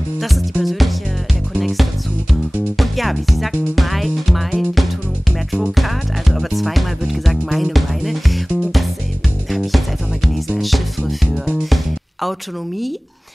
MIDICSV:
0, 0, Header, 1, 3, 480
1, 0, Start_track
1, 0, Tempo, 496278
1, 1255, Time_signature, 4, 2, 24, 8
1, 11583, End_track
2, 0, Start_track
2, 0, Title_t, "Fingered electric bass"
2, 0, Program_c, 0, 33
2, 58, Note_on_c, 0, 51, 90
2, 213, Note_off_c, 0, 51, 0
2, 297, Note_on_c, 0, 41, 109
2, 452, Note_off_c, 0, 41, 0
2, 533, Note_on_c, 0, 53, 108
2, 690, Note_off_c, 0, 53, 0
2, 778, Note_on_c, 0, 41, 89
2, 933, Note_off_c, 0, 41, 0
2, 1013, Note_on_c, 0, 30, 104
2, 1169, Note_off_c, 0, 30, 0
2, 1254, Note_on_c, 0, 31, 104
2, 1410, Note_off_c, 0, 31, 0
2, 1497, Note_on_c, 0, 43, 115
2, 1653, Note_off_c, 0, 43, 0
2, 1739, Note_on_c, 0, 31, 113
2, 1820, Note_off_c, 0, 31, 0
2, 1861, Note_on_c, 0, 31, 106
2, 1935, Note_off_c, 0, 31, 0
2, 1980, Note_on_c, 0, 32, 97
2, 2135, Note_off_c, 0, 32, 0
2, 2219, Note_on_c, 0, 39, 97
2, 2374, Note_off_c, 0, 39, 0
2, 2457, Note_on_c, 0, 44, 94
2, 2613, Note_off_c, 0, 44, 0
2, 2698, Note_on_c, 0, 32, 98
2, 2854, Note_off_c, 0, 32, 0
2, 2939, Note_on_c, 0, 38, 92
2, 3094, Note_off_c, 0, 38, 0
2, 3177, Note_on_c, 0, 39, 99
2, 3333, Note_off_c, 0, 39, 0
2, 3418, Note_on_c, 0, 51, 101
2, 3573, Note_off_c, 0, 51, 0
2, 3658, Note_on_c, 0, 39, 101
2, 3740, Note_off_c, 0, 39, 0
2, 3788, Note_on_c, 0, 39, 95
2, 3860, Note_off_c, 0, 39, 0
2, 3899, Note_on_c, 0, 51, 94
2, 4055, Note_off_c, 0, 51, 0
2, 4142, Note_on_c, 0, 41, 105
2, 4297, Note_off_c, 0, 41, 0
2, 4378, Note_on_c, 0, 53, 109
2, 4534, Note_off_c, 0, 53, 0
2, 4620, Note_on_c, 0, 41, 93
2, 4775, Note_off_c, 0, 41, 0
2, 4864, Note_on_c, 0, 30, 91
2, 5018, Note_off_c, 0, 30, 0
2, 5096, Note_on_c, 0, 31, 100
2, 5252, Note_off_c, 0, 31, 0
2, 5345, Note_on_c, 0, 43, 107
2, 5499, Note_off_c, 0, 43, 0
2, 5581, Note_on_c, 0, 31, 109
2, 5663, Note_off_c, 0, 31, 0
2, 5714, Note_on_c, 0, 31, 112
2, 5785, Note_off_c, 0, 31, 0
2, 5824, Note_on_c, 0, 32, 101
2, 5978, Note_off_c, 0, 32, 0
2, 6060, Note_on_c, 0, 39, 89
2, 6215, Note_off_c, 0, 39, 0
2, 6300, Note_on_c, 0, 44, 93
2, 6456, Note_off_c, 0, 44, 0
2, 6540, Note_on_c, 0, 32, 88
2, 6695, Note_off_c, 0, 32, 0
2, 6780, Note_on_c, 0, 38, 100
2, 6935, Note_off_c, 0, 38, 0
2, 7020, Note_on_c, 0, 39, 102
2, 7175, Note_off_c, 0, 39, 0
2, 7262, Note_on_c, 0, 51, 98
2, 7416, Note_off_c, 0, 51, 0
2, 7504, Note_on_c, 0, 39, 109
2, 7584, Note_off_c, 0, 39, 0
2, 7628, Note_on_c, 0, 39, 113
2, 7700, Note_off_c, 0, 39, 0
2, 7743, Note_on_c, 0, 51, 96
2, 7897, Note_off_c, 0, 51, 0
2, 7983, Note_on_c, 0, 41, 103
2, 8137, Note_off_c, 0, 41, 0
2, 8224, Note_on_c, 0, 53, 103
2, 8377, Note_off_c, 0, 53, 0
2, 8462, Note_on_c, 0, 41, 95
2, 8616, Note_off_c, 0, 41, 0
2, 8699, Note_on_c, 0, 30, 94
2, 8854, Note_off_c, 0, 30, 0
2, 8943, Note_on_c, 0, 31, 104
2, 9097, Note_off_c, 0, 31, 0
2, 9182, Note_on_c, 0, 43, 106
2, 9336, Note_off_c, 0, 43, 0
2, 9422, Note_on_c, 0, 31, 99
2, 9502, Note_off_c, 0, 31, 0
2, 9546, Note_on_c, 0, 31, 111
2, 9618, Note_off_c, 0, 31, 0
2, 9666, Note_on_c, 0, 32, 108
2, 9818, Note_off_c, 0, 32, 0
2, 9898, Note_on_c, 0, 39, 101
2, 10053, Note_off_c, 0, 39, 0
2, 10147, Note_on_c, 0, 44, 105
2, 10298, Note_off_c, 0, 44, 0
2, 10375, Note_on_c, 0, 32, 91
2, 10530, Note_off_c, 0, 32, 0
2, 10616, Note_on_c, 0, 38, 101
2, 10771, Note_off_c, 0, 38, 0
2, 10850, Note_on_c, 0, 39, 106
2, 11006, Note_off_c, 0, 39, 0
2, 11092, Note_on_c, 0, 51, 110
2, 11247, Note_off_c, 0, 51, 0
2, 11332, Note_on_c, 0, 39, 110
2, 11415, Note_off_c, 0, 39, 0
2, 11463, Note_on_c, 0, 39, 114
2, 11535, Note_off_c, 0, 39, 0
2, 11583, End_track
3, 0, Start_track
3, 0, Title_t, "Drums"
3, 48, Note_on_c, 9, 46, 65
3, 145, Note_off_c, 9, 46, 0
3, 193, Note_on_c, 9, 42, 50
3, 279, Note_off_c, 9, 42, 0
3, 279, Note_on_c, 9, 42, 77
3, 296, Note_on_c, 9, 36, 104
3, 376, Note_off_c, 9, 42, 0
3, 393, Note_off_c, 9, 36, 0
3, 422, Note_on_c, 9, 42, 44
3, 519, Note_off_c, 9, 42, 0
3, 528, Note_on_c, 9, 42, 81
3, 624, Note_off_c, 9, 42, 0
3, 648, Note_on_c, 9, 42, 55
3, 745, Note_off_c, 9, 42, 0
3, 774, Note_on_c, 9, 36, 120
3, 783, Note_on_c, 9, 38, 123
3, 871, Note_off_c, 9, 36, 0
3, 880, Note_off_c, 9, 38, 0
3, 902, Note_on_c, 9, 42, 53
3, 999, Note_off_c, 9, 42, 0
3, 1015, Note_on_c, 9, 42, 80
3, 1112, Note_off_c, 9, 42, 0
3, 1132, Note_on_c, 9, 42, 45
3, 1229, Note_off_c, 9, 42, 0
3, 1253, Note_on_c, 9, 42, 88
3, 1254, Note_on_c, 9, 36, 101
3, 1350, Note_off_c, 9, 42, 0
3, 1351, Note_off_c, 9, 36, 0
3, 1394, Note_on_c, 9, 42, 42
3, 1491, Note_off_c, 9, 42, 0
3, 1497, Note_on_c, 9, 42, 75
3, 1594, Note_off_c, 9, 42, 0
3, 1625, Note_on_c, 9, 42, 61
3, 1722, Note_off_c, 9, 42, 0
3, 1736, Note_on_c, 9, 36, 127
3, 1737, Note_on_c, 9, 38, 126
3, 1833, Note_off_c, 9, 36, 0
3, 1833, Note_off_c, 9, 38, 0
3, 1855, Note_on_c, 9, 42, 55
3, 1951, Note_off_c, 9, 42, 0
3, 1966, Note_on_c, 9, 46, 66
3, 2063, Note_off_c, 9, 46, 0
3, 2113, Note_on_c, 9, 42, 46
3, 2202, Note_off_c, 9, 42, 0
3, 2202, Note_on_c, 9, 42, 78
3, 2219, Note_on_c, 9, 36, 111
3, 2298, Note_off_c, 9, 42, 0
3, 2316, Note_off_c, 9, 36, 0
3, 2345, Note_on_c, 9, 42, 45
3, 2442, Note_off_c, 9, 42, 0
3, 2456, Note_on_c, 9, 42, 80
3, 2552, Note_off_c, 9, 42, 0
3, 2576, Note_on_c, 9, 42, 49
3, 2673, Note_off_c, 9, 42, 0
3, 2697, Note_on_c, 9, 36, 121
3, 2707, Note_on_c, 9, 38, 114
3, 2794, Note_off_c, 9, 36, 0
3, 2804, Note_off_c, 9, 38, 0
3, 2827, Note_on_c, 9, 42, 52
3, 2924, Note_off_c, 9, 42, 0
3, 2934, Note_on_c, 9, 42, 78
3, 3031, Note_off_c, 9, 42, 0
3, 3058, Note_on_c, 9, 42, 48
3, 3154, Note_off_c, 9, 42, 0
3, 3176, Note_on_c, 9, 42, 93
3, 3177, Note_on_c, 9, 36, 124
3, 3272, Note_off_c, 9, 42, 0
3, 3274, Note_off_c, 9, 36, 0
3, 3318, Note_on_c, 9, 42, 42
3, 3415, Note_off_c, 9, 42, 0
3, 3421, Note_on_c, 9, 42, 86
3, 3518, Note_off_c, 9, 42, 0
3, 3544, Note_on_c, 9, 42, 59
3, 3640, Note_off_c, 9, 42, 0
3, 3656, Note_on_c, 9, 36, 109
3, 3656, Note_on_c, 9, 38, 103
3, 3753, Note_off_c, 9, 36, 0
3, 3753, Note_off_c, 9, 38, 0
3, 3772, Note_on_c, 9, 42, 57
3, 3869, Note_off_c, 9, 42, 0
3, 3887, Note_on_c, 9, 46, 64
3, 3984, Note_off_c, 9, 46, 0
3, 4030, Note_on_c, 9, 42, 51
3, 4031, Note_on_c, 9, 38, 35
3, 4119, Note_off_c, 9, 42, 0
3, 4119, Note_on_c, 9, 42, 77
3, 4127, Note_off_c, 9, 38, 0
3, 4139, Note_on_c, 9, 36, 121
3, 4216, Note_off_c, 9, 42, 0
3, 4236, Note_off_c, 9, 36, 0
3, 4263, Note_on_c, 9, 42, 47
3, 4360, Note_off_c, 9, 42, 0
3, 4369, Note_on_c, 9, 42, 84
3, 4466, Note_off_c, 9, 42, 0
3, 4492, Note_on_c, 9, 42, 56
3, 4589, Note_off_c, 9, 42, 0
3, 4618, Note_on_c, 9, 36, 125
3, 4626, Note_on_c, 9, 38, 123
3, 4714, Note_off_c, 9, 36, 0
3, 4723, Note_off_c, 9, 38, 0
3, 4745, Note_on_c, 9, 42, 52
3, 4842, Note_off_c, 9, 42, 0
3, 4856, Note_on_c, 9, 42, 77
3, 4953, Note_off_c, 9, 42, 0
3, 4979, Note_on_c, 9, 42, 48
3, 5075, Note_off_c, 9, 42, 0
3, 5096, Note_on_c, 9, 42, 86
3, 5097, Note_on_c, 9, 36, 107
3, 5193, Note_off_c, 9, 42, 0
3, 5194, Note_off_c, 9, 36, 0
3, 5235, Note_on_c, 9, 42, 45
3, 5332, Note_off_c, 9, 42, 0
3, 5342, Note_on_c, 9, 42, 84
3, 5438, Note_off_c, 9, 42, 0
3, 5470, Note_on_c, 9, 42, 51
3, 5567, Note_off_c, 9, 42, 0
3, 5581, Note_on_c, 9, 36, 127
3, 5585, Note_on_c, 9, 38, 109
3, 5677, Note_off_c, 9, 36, 0
3, 5682, Note_off_c, 9, 38, 0
3, 5700, Note_on_c, 9, 42, 50
3, 5797, Note_off_c, 9, 42, 0
3, 5814, Note_on_c, 9, 42, 66
3, 5910, Note_off_c, 9, 42, 0
3, 5957, Note_on_c, 9, 38, 33
3, 5957, Note_on_c, 9, 42, 54
3, 6042, Note_off_c, 9, 42, 0
3, 6042, Note_on_c, 9, 42, 75
3, 6054, Note_off_c, 9, 38, 0
3, 6061, Note_on_c, 9, 36, 127
3, 6139, Note_off_c, 9, 42, 0
3, 6157, Note_off_c, 9, 36, 0
3, 6184, Note_on_c, 9, 42, 46
3, 6281, Note_off_c, 9, 42, 0
3, 6291, Note_on_c, 9, 42, 88
3, 6388, Note_off_c, 9, 42, 0
3, 6415, Note_on_c, 9, 42, 55
3, 6511, Note_off_c, 9, 42, 0
3, 6539, Note_on_c, 9, 36, 117
3, 6545, Note_on_c, 9, 38, 110
3, 6636, Note_off_c, 9, 36, 0
3, 6642, Note_off_c, 9, 38, 0
3, 6664, Note_on_c, 9, 42, 49
3, 6761, Note_off_c, 9, 42, 0
3, 6776, Note_on_c, 9, 46, 76
3, 6873, Note_off_c, 9, 46, 0
3, 6899, Note_on_c, 9, 42, 46
3, 6996, Note_off_c, 9, 42, 0
3, 7018, Note_on_c, 9, 42, 92
3, 7020, Note_on_c, 9, 36, 108
3, 7115, Note_off_c, 9, 42, 0
3, 7117, Note_off_c, 9, 36, 0
3, 7162, Note_on_c, 9, 42, 49
3, 7259, Note_off_c, 9, 42, 0
3, 7269, Note_on_c, 9, 42, 81
3, 7366, Note_off_c, 9, 42, 0
3, 7393, Note_on_c, 9, 42, 57
3, 7489, Note_off_c, 9, 42, 0
3, 7502, Note_on_c, 9, 36, 127
3, 7505, Note_on_c, 9, 38, 107
3, 7599, Note_off_c, 9, 36, 0
3, 7602, Note_off_c, 9, 38, 0
3, 7620, Note_on_c, 9, 42, 54
3, 7717, Note_off_c, 9, 42, 0
3, 7737, Note_on_c, 9, 46, 68
3, 7834, Note_off_c, 9, 46, 0
3, 7879, Note_on_c, 9, 38, 37
3, 7879, Note_on_c, 9, 42, 46
3, 7967, Note_off_c, 9, 42, 0
3, 7967, Note_on_c, 9, 42, 74
3, 7976, Note_off_c, 9, 38, 0
3, 7983, Note_on_c, 9, 36, 119
3, 8064, Note_off_c, 9, 42, 0
3, 8080, Note_off_c, 9, 36, 0
3, 8110, Note_on_c, 9, 42, 47
3, 8207, Note_off_c, 9, 42, 0
3, 8216, Note_on_c, 9, 42, 80
3, 8313, Note_off_c, 9, 42, 0
3, 8339, Note_on_c, 9, 42, 48
3, 8436, Note_off_c, 9, 42, 0
3, 8461, Note_on_c, 9, 36, 125
3, 8471, Note_on_c, 9, 38, 126
3, 8558, Note_off_c, 9, 36, 0
3, 8567, Note_off_c, 9, 38, 0
3, 8588, Note_on_c, 9, 42, 50
3, 8685, Note_off_c, 9, 42, 0
3, 8701, Note_on_c, 9, 42, 76
3, 8797, Note_off_c, 9, 42, 0
3, 8822, Note_on_c, 9, 42, 51
3, 8918, Note_off_c, 9, 42, 0
3, 8940, Note_on_c, 9, 36, 106
3, 8940, Note_on_c, 9, 42, 91
3, 9037, Note_off_c, 9, 36, 0
3, 9037, Note_off_c, 9, 42, 0
3, 9084, Note_on_c, 9, 42, 49
3, 9180, Note_off_c, 9, 42, 0
3, 9189, Note_on_c, 9, 42, 83
3, 9286, Note_off_c, 9, 42, 0
3, 9317, Note_on_c, 9, 42, 51
3, 9414, Note_off_c, 9, 42, 0
3, 9420, Note_on_c, 9, 36, 124
3, 9425, Note_on_c, 9, 38, 112
3, 9517, Note_off_c, 9, 36, 0
3, 9522, Note_off_c, 9, 38, 0
3, 9538, Note_on_c, 9, 42, 51
3, 9635, Note_off_c, 9, 42, 0
3, 9654, Note_on_c, 9, 46, 65
3, 9751, Note_off_c, 9, 46, 0
3, 9796, Note_on_c, 9, 42, 49
3, 9883, Note_off_c, 9, 42, 0
3, 9883, Note_on_c, 9, 42, 69
3, 9900, Note_on_c, 9, 36, 110
3, 9980, Note_off_c, 9, 42, 0
3, 9997, Note_off_c, 9, 36, 0
3, 10027, Note_on_c, 9, 42, 47
3, 10124, Note_off_c, 9, 42, 0
3, 10135, Note_on_c, 9, 42, 87
3, 10232, Note_off_c, 9, 42, 0
3, 10257, Note_on_c, 9, 42, 51
3, 10354, Note_off_c, 9, 42, 0
3, 10376, Note_on_c, 9, 36, 117
3, 10388, Note_on_c, 9, 38, 118
3, 10473, Note_off_c, 9, 36, 0
3, 10485, Note_off_c, 9, 38, 0
3, 10506, Note_on_c, 9, 42, 52
3, 10603, Note_off_c, 9, 42, 0
3, 10613, Note_on_c, 9, 42, 81
3, 10709, Note_off_c, 9, 42, 0
3, 10734, Note_on_c, 9, 42, 45
3, 10831, Note_off_c, 9, 42, 0
3, 10851, Note_on_c, 9, 42, 98
3, 10852, Note_on_c, 9, 36, 109
3, 10948, Note_off_c, 9, 42, 0
3, 10949, Note_off_c, 9, 36, 0
3, 10993, Note_on_c, 9, 42, 49
3, 11090, Note_off_c, 9, 42, 0
3, 11098, Note_on_c, 9, 42, 79
3, 11195, Note_off_c, 9, 42, 0
3, 11224, Note_on_c, 9, 42, 54
3, 11320, Note_off_c, 9, 42, 0
3, 11332, Note_on_c, 9, 36, 123
3, 11334, Note_on_c, 9, 38, 110
3, 11429, Note_off_c, 9, 36, 0
3, 11431, Note_off_c, 9, 38, 0
3, 11449, Note_on_c, 9, 42, 54
3, 11546, Note_off_c, 9, 42, 0
3, 11583, End_track
0, 0, End_of_file